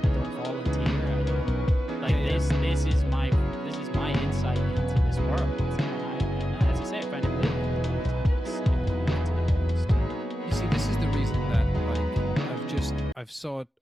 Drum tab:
HH |xxxxxxxxxxxxxxxx|xxxxxxxxxxxxxxxx|xxxxxxxxxxxxxxxx|xxxxxxxxxxxxxxxx|
SD |----o-------o---|----o-------o---|----o-------o---|----o-------o---|
BD |o-------o-o---o-|o-------o-------|o-------o-o---o-|o-------o-------|